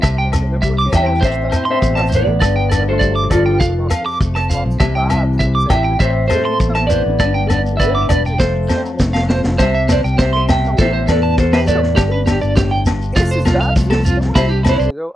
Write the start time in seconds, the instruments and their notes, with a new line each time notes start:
0.02 fingered electric bass C2, nylon-string guitar C3, clean electric guitar E5, kick, cross-stick, low agogo, shekere
0.18 clean electric guitar G5
0.32 nylon-string guitar C4, muted clean electric guitar stroke, cross-stick, closed hi-hat, low agogo, shekere
0.62 nylon-string guitar G3, clean electric guitar E5, kick, shekere
0.78 clean electric guitar D6
0.92 fingered electric bass E2, nylon-string guitar E3, trombone E4, clean electric guitar E5 G5, kick, cross-stick, closed hi-hat, low agogo, shekere
1.06 clean electric guitar G5
1.21 fingered electric bass A1, nylon-string guitar A2, clean electric guitar C5, kick, shekere
1.25 trombone C4, clean electric guitar E5
1.51 nylon-string guitar C4, clean electric guitar C5, cross-stick, closed hi-hat, low agogo, shekere
1.65 clean electric guitar C6
1.70 trombone C4, clean electric guitar C5 E5
1.81 fingered electric bass A1, nylon-string guitar B2, kick, shekere
1.95 clean electric guitar A5, cross-stick, low agogo
2.10 nylon-string guitar A2, clean electric guitar C5, closed hi-hat, shekere
2.14 trombone B3, clean electric guitar B4 D5
2.27 fingered electric bass A1
2.40 fingered electric bass G1, nylon-string guitar G2, clean electric guitar D5, kick, cross-stick, low agogo, shekere
2.56 clean electric guitar G5
2.69 nylon-string guitar D4, clean electric guitar D5, cross-stick, closed hi-hat, low agogo, shekere
2.89 trombone A3, clean electric guitar A4 C5
2.99 nylon-string guitar G3, clean electric guitar D5, kick, shekere
3.15 clean electric guitar D6
3.30 fingered electric bass G1, nylon-string guitar D3, trombone F3, clean electric guitar F4 A4 D5, kick, cross-stick, closed hi-hat, low agogo, shekere
3.46 clean electric guitar G5
3.60 fingered electric bass F1, nylon-string guitar F2, clean electric guitar F5, kick, shekere
3.90 nylon-string guitar C4, clean electric guitar F5, cross-stick, closed hi-hat, low agogo, shekere
4.06 clean electric guitar D6
4.21 fingered electric bass F1, nylon-string guitar A3, kick, shekere
4.35 clean electric guitar A5, cross-stick, low agogo
4.50 nylon-string guitar F3, clean electric guitar F5, closed hi-hat, shekere
4.66 fingered electric bass B1
4.80 fingered electric bass C2, nylon-string guitar C3 E3 G3 C4 E4, clean electric guitar E5, kick, cross-stick, low agogo, shekere
4.95 clean electric guitar G5
5.10 nylon-string guitar C4, clean electric guitar E5, cross-stick, closed hi-hat, low agogo, shekere
5.39 nylon-string guitar C3, clean electric guitar E5, kick, shekere
5.55 clean electric guitar D6
5.68 fingered electric bass A1, trombone E4, clean electric guitar E5 G5, muted nylon-string guitar stroke, kick, cross-stick, closed hi-hat, low agogo, shekere
5.84 clean electric guitar G5
5.99 fingered electric bass A1, nylon-string guitar A2, trombone C4, clean electric guitar C5 E5, kick, shekere
6.28 trombone A3, nylon-string guitar C4, clean electric guitar A4 C5, cross-stick, closed hi-hat, low agogo, shekere
6.45 clean electric guitar C6
6.60 fingered electric bass A1, nylon-string guitar A3, kick, shekere
6.75 clean electric guitar A5, cross-stick, low agogo
6.87 nylon-string guitar E3, trombone B3, clean electric guitar B4 C5 D5, closed hi-hat, shekere
7.06 fingered electric bass A1
7.20 fingered electric bass G1, nylon-string guitar G2, clean electric guitar D5, kick, cross-stick, low agogo, shekere
7.34 clean electric guitar G5
7.49 nylon-string guitar D4, clean electric guitar D5, cross-stick, closed hi-hat, low agogo, shekere
7.66 shekere
7.77 nylon-string guitar A2, trombone B3, clean electric guitar B4 D5 E5, kick, shekere
7.95 clean electric guitar D6
8.08 fingered electric bass E1, nylon-string guitar G2, trombone B3, clean electric guitar D5, kick, cross-stick, closed hi-hat, low agogo, shekere
8.12 clean electric guitar B4
8.25 clean electric guitar G5, shekere
8.39 fingered electric bass F1, nylon-string guitar F2, trombone A3, clean electric guitar A4 C5, kick, snare, shekere
8.68 nylon-string guitar C4, clean electric guitar C5, snare, low agogo, shekere
8.85 shekere
8.99 fingered electric bass F1, nylon-string guitar A3, kick, snare, shekere
9.13 clean electric guitar F5, snare, low agogo
9.29 nylon-string guitar F3, clean electric guitar C5, snare
9.44 fingered electric bass F1, snare, shekere
9.58 fingered electric bass C2, nylon-string guitar C3 G3, clean electric guitar C5, kick, snare, low agogo, shekere
9.63 clean electric guitar E5
9.75 clean electric guitar E5
9.88 nylon-string guitar C4, clean electric guitar B4 C5 D5, snare, low agogo, shekere
10.04 fingered electric bass C2, clean electric guitar G5, shekere
10.18 nylon-string guitar C3, clean electric guitar C5 E5, kick, snare, shekere
10.33 clean electric guitar C6
10.48 nylon-string guitar B2, clean electric guitar E5 G5, snare, low agogo, shekere
10.65 shekere
10.78 fingered electric bass A1, nylon-string guitar A2 B3, clean electric guitar A4 C5 E5, kick, snare, shekere
10.93 clean electric guitar C5
11.07 fingered electric bass E2, clean electric guitar A4 B4 D5, snare, low agogo, shekere
11.23 clean electric guitar A5
11.38 nylon-string guitar B2, clean electric guitar A4 C5, kick, snare, shekere
11.53 clean electric guitar B4 C5 E5, snare, low agogo
11.67 nylon-string guitar A2, clean electric guitar A4 B4 D5, shekere
11.83 snare
11.96 fingered electric bass G1, nylon-string guitar G2 B3, clean electric guitar G4, kick, snare, low agogo, shekere
12.12 clean electric guitar B4
12.26 nylon-string guitar D4, clean electric guitar G4, snare, low agogo, shekere
12.41 fingered electric bass G1, clean electric guitar D5, shekere
12.56 nylon-string guitar A2, clean electric guitar G4, kick, snare, shekere
12.71 clean electric guitar G5
12.86 nylon-string guitar G2, snare, low agogo, shekere
13.02 shekere
13.16 fingered electric bass F1, nylon-string guitar F2 A3, clean electric guitar F4, kick, snare, shekere
13.31 clean electric guitar C5
13.45 fingered electric bass C2, nylon-string guitar C4, clean electric guitar F4, snare, low agogo, shekere
13.61 clean electric guitar F5, shekere
13.75 nylon-string guitar F3 A3, kick, snare, shekere
13.90 clean electric guitar A4, snare, low agogo
14.05 nylon-string guitar C4, clean electric guitar F4, shekere
14.21 snare, shekere
14.35 fingered electric bass C2, nylon-string guitar C3 G3, clean electric guitar E4 C5 E5, kick, snare, low agogo, shekere
14.49 clean electric guitar G4
14.63 nylon-string guitar C4, clean electric guitar E4, snare, low agogo, shekere
14.69 clean electric guitar B4 D5
14.79 fingered electric bass C2, clean electric guitar C5, shekere